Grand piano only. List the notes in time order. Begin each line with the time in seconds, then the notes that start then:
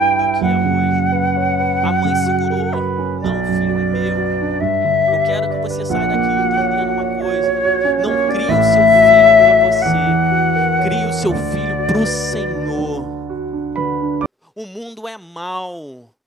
Already playing: G2 G3 E4 B4
0.19 E5
0.41 F#1 F#2
0.65 C#3
0.89 F#4
1.12 B4
1.36 C#5
1.60 B4
1.83 F#2
2.05 C#3
2.26 F#4
2.50 A#4
2.74 F#4
2.99 C#4
3.24 B1
3.48 F#2
3.68 F#4
3.93 B4
4.17 F#4
4.41 D4
4.61 G2
4.85 D3
5.08 G4
5.29 B4
5.51 D5
5.70 B4
5.89 A#1 A#2
6.14 A#3
6.37 F#4
6.57 C#5
6.80 F#4
7.00 C#5
7.22 F#4
7.44 C#5
7.65 F#4
7.85 C#4
8.06 A#3
8.28 C#4
8.48 A1 A2
8.72 A3
8.95 F#4
9.16 C#5
9.39 F#4
9.62 C#5
9.85 E2
10.07 E3
10.31 F#4
10.56 A#4
10.79 C#5
11.03 A#4
11.29 D2
11.54 D3
11.79 F#4
12.05 B4
12.31 F#4
12.55 D4
12.78 D3
13.03 D4
13.29 F#4
13.53 D4
13.76 D3 B4 B5
14.02 D4
14.21 D5 D6